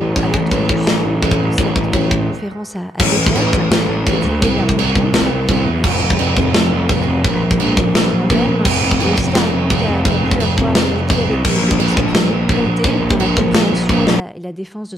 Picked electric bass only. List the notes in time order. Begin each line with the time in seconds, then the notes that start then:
Already playing: A1
0.16 A1
0.34 A1
0.52 A1
0.69 A1
0.88 A1
1.05 A1
1.23 A1
1.58 A1
1.76 A1
1.93 A1
3.00 A1
3.17 A1
3.35 A1
3.53 A1
3.71 A1
3.89 A1
4.07 A1
4.25 D2
4.42 C2
4.60 C2
4.78 C2
4.96 C2
5.14 C2
5.31 C2
5.49 C2
5.67 E2
5.84 F1
6.02 F1
6.19 F1
6.37 F1
6.54 F1
6.72 F1
6.89 F1
7.07 F1
7.24 A#1
7.42 A#1
7.59 A#1
7.77 A#1
7.95 A#1
8.13 A#1
8.30 A#1
8.48 A#1
8.65 F1
8.83 F1
9.01 F1
9.18 F1
9.35 F1
9.53 F1
9.71 F1
9.89 F1
10.05 F1
10.23 F1
10.40 F1
10.58 F1
10.75 F1
10.93 F1
11.10 F1
11.28 C2
11.45 A#1
11.62 A#1
11.80 A#1
11.97 A#1
12.15 A#1
12.32 A#1
12.49 A#1
12.67 A#1
12.84 A#1
13.02 A#1
13.20 A#1
13.37 A#1
13.55 A#1
13.72 A#1
13.89 A#1
14.08 A#1